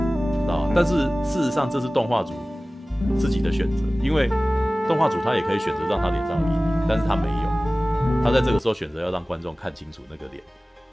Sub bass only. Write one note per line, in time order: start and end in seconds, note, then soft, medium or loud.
0.00 0.92 G1 loud
0.96 1.31 G1 medium
2.89 3.02 G#1 medium
3.04 4.30 A1 loud
4.29 4.65 C2 medium
5.96 6.19 A1 medium
6.37 7.58 G#1 loud
7.62 7.98 G#1 loud
8.04 8.59 A1 loud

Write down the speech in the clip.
知道吧？嗯、但是事实上这是动画组自己的选择，因为动画组他也可以选择让他脸上有阴影，但是他没有，他在这个时候选择要让观众看清楚那个脸，